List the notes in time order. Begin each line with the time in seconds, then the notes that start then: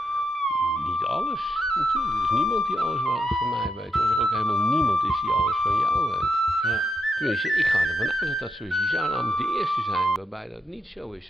Already playing: D6
0.35 C6
0.76 D6
1.56 E6
1.62 F#6
1.70 E6
1.96 D6
2.77 E6
2.82 D6
3.06 C6
3.16 B5
3.93 E6
4.23 E6
4.31 D6 E6
5.10 C6
5.14 D6
5.23 D6
5.27 C6
5.47 E6
5.52 D6
6.22 E6
6.63 G6
7.03 A6
7.12 G6
7.23 F#6
7.32 G6
7.45 B6
7.49 A6
7.85 G6
8.02 G6 A6
8.19 F#6 G6
8.71 F#6
9.01 E6
9.12 D6 E6
9.95 C6